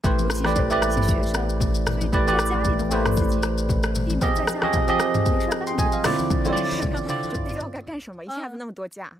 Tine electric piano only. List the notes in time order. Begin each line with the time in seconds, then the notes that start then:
0.04 A3 E4 G4 B4 C5
0.44 A3 E4 G4 B4 D5
0.70 A3 E4 G4 B4 D5
2.13 A3 E4 G4 B4 D5
2.27 A3 E4 G4 B4 D5
2.91 A3 E4 G4 B4 C5
4.21 F3 C4 G4 G#4 D#5
4.62 F3 C4 G4 G#4 D#5
4.88 F3 C4 G4 G#4 D#5
5.67 G5 C6
5.79 D#5 G#5
5.93 C5 F5
6.04 D3 C4 E4 F4 D5
6.44 D3 C4 E4 F4 C#5
6.53 D5
7.08 D3 C4 E4 F4 D5
7.88 A4 D5
8.02 C5 F5
8.14 D5 G5
8.28 E5 A5